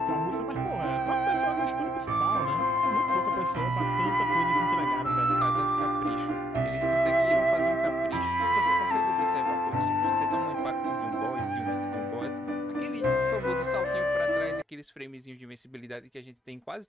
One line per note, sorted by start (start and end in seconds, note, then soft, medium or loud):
0.00 0.55 C2 medium
0.00 0.07 C4 medium
0.00 0.08 E4 medium
0.00 0.09 A4 medium
0.00 0.32 A5 medium
0.07 0.29 C4 medium
0.07 0.30 E4 medium
0.07 0.30 A4 medium
0.31 0.54 C4 medium
0.31 0.54 E4 medium
0.31 0.54 A4 medium
0.55 0.80 C2 medium
0.55 2.03 G5 medium
0.82 1.04 C4 medium
0.82 1.05 E4 medium
0.82 1.05 C5 medium
1.05 1.29 C4 medium
1.05 1.29 E4 medium
1.05 1.29 C5 medium
1.31 1.54 C4 medium
1.31 1.55 E4 medium
1.31 1.55 C5 medium
1.56 1.79 C4 medium
1.56 1.79 E4 medium
1.56 1.80 C5 medium
1.80 2.04 C4 medium
1.80 2.05 E4 medium
1.80 2.05 C5 medium
2.07 2.32 A1 medium
2.07 2.46 D6 loud
2.34 2.56 C4 medium
2.34 2.57 F4 medium
2.34 2.56 C5 medium
2.45 3.55 C6 medium
2.58 2.81 C4 medium
2.58 2.81 F4 medium
2.58 2.81 C5 medium
2.83 3.05 C4 medium
2.83 3.05 F4 medium
2.83 3.06 C5 medium
3.07 3.29 C4 medium
3.07 3.30 F4 medium
3.07 3.30 C5 medium
3.31 3.54 C4 medium
3.31 3.54 F4 medium
3.31 3.55 C5 medium
3.54 3.80 B1 medium
3.54 5.02 B5 loud
3.79 4.03 D4 medium
3.79 4.03 F4 medium
3.79 4.03 G4 medium
4.05 4.27 D4 medium
4.05 4.27 F4 medium
4.05 4.28 G4 medium
4.28 4.52 D4 medium
4.28 4.52 F4 medium
4.28 4.53 G4 medium
4.55 4.78 D4 medium
4.55 4.78 F4 medium
4.55 4.78 G4 medium
4.79 5.02 D4 medium
4.79 5.03 F4 medium
4.79 5.03 G4 medium
5.05 5.29 B1 medium
5.05 5.43 E6 loud
5.29 5.52 D4 medium
5.29 5.52 F4 medium
5.29 5.53 G4 medium
5.42 6.28 D6 medium
5.54 5.76 D4 medium
5.54 5.77 F4 medium
5.54 5.77 G4 medium
5.78 6.01 D4 medium
5.78 6.01 F4 medium
5.78 6.01 G4 medium
6.04 6.27 D4 medium
6.04 6.27 F4 medium
6.04 6.27 G4 medium
6.28 6.52 D4 medium
6.28 6.52 F4 medium
6.28 6.52 G4 medium
6.53 6.80 C2 medium
6.53 8.14 E5 loud
6.81 7.03 C4 medium
6.81 7.04 E4 medium
6.81 7.04 G4 medium
7.05 7.29 C4 medium
7.05 7.29 E4 medium
7.05 7.29 G4 medium
7.31 7.55 C4 medium
7.31 7.55 E4 medium
7.31 7.55 G4 medium
7.58 7.83 C4 medium
7.58 7.83 E4 medium
7.58 7.84 G4 medium
7.85 8.10 C4 medium
7.85 8.10 E4 medium
7.85 8.10 G4 medium
8.12 8.39 F2 medium
8.12 8.92 B5 loud
8.39 8.63 C4 medium
8.39 8.63 F4 medium
8.39 8.64 A4 medium
8.64 8.89 C4 medium
8.64 8.89 F4 soft
8.64 8.90 A4 medium
8.91 9.15 C4 medium
8.91 9.15 F4 medium
8.91 9.16 A4 medium
8.91 9.72 A5 medium
9.18 9.43 C4 medium
9.18 9.43 F4 medium
9.18 9.43 A4 medium
9.45 9.70 C4 medium
9.45 9.70 F4 medium
9.45 9.71 A4 medium
9.72 10.00 G1 medium
9.72 10.00 G2 medium
9.72 10.56 A5 loud
10.02 10.26 C4 soft
10.02 10.27 E4 soft
10.02 10.27 C5 medium
10.30 10.54 C4 medium
10.30 10.54 E4 medium
10.30 10.55 C5 medium
10.54 10.81 C4 medium
10.54 10.82 E4 medium
10.54 10.82 C5 medium
10.54 12.59 G5 medium
10.84 11.08 C4 medium
10.84 11.09 E4 medium
10.84 11.09 C5 medium
11.11 11.36 C4 medium
11.11 11.36 E4 soft
11.11 11.36 C5 medium
11.39 11.65 G2 medium
11.66 11.90 B3 soft
11.66 11.90 D4 medium
11.66 11.90 D5 medium
11.92 12.16 B3 soft
11.92 12.16 D4 medium
11.92 12.17 D5 medium
12.21 12.45 B3 medium
12.21 12.45 D4 medium
12.21 12.45 D5 medium
12.47 12.71 B3 medium
12.47 12.72 D4 medium
12.47 12.72 D5 medium
12.74 12.99 B3 medium
12.74 12.99 D4 medium
12.74 12.99 D5 medium
13.01 14.62 C2 medium
13.01 13.39 C5 loud
13.42 14.09 C4 medium
13.42 13.62 B4 medium
13.65 13.86 C5 medium
13.84 14.50 C5 medium
13.84 14.62 D5 loud
14.28 14.62 E4 medium